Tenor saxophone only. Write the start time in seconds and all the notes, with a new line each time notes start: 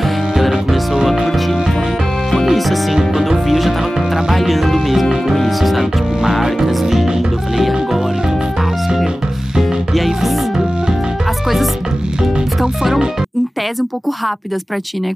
0.03 G3
0.53 G3
0.70 F3
1.66 A#3
2.00 C4
2.32 C4
2.66 G3
3.15 G3
3.32 F3
4.29 A#3
4.62 C4
4.89 A#3
4.96 C4
5.29 G3
5.78 D#3
5.93 D3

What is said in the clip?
a galera começou a curtir e foi, foi isso, assim. Quando eu vi, eu já tava trabalhando mesmo com isso, sabe? Tipo, marcas vindo. Eu falei, e agora que eu faço, meu? E aí fui Nossa. indo. As coisas então foram, em tese, um pouco rápidas pra ti, né?